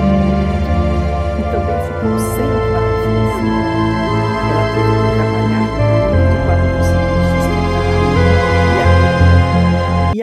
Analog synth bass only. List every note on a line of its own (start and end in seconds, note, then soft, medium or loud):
2.02 2.23 A2 medium
2.36 2.57 A2 soft
2.70 2.91 A2 soft
3.05 3.25 A2 medium
3.39 3.60 A3 soft
3.73 3.94 A2 soft
4.09 4.29 A2 medium
4.42 4.63 A2 soft
4.77 4.97 A2 soft
5.10 5.30 A2 medium
5.45 5.65 A3 soft
5.79 5.99 A2 soft
6.13 6.33 F2 medium
6.48 6.68 F2 soft
6.79 7.00 F2 soft
7.15 7.35 F2 medium
7.47 7.68 F3 soft
7.83 8.03 F2 soft
8.16 8.37 F2 medium
8.50 8.71 F2 medium
8.85 9.05 F2 medium
9.20 9.40 F2 medium
9.53 9.74 F3 medium
9.88 10.08 F2 soft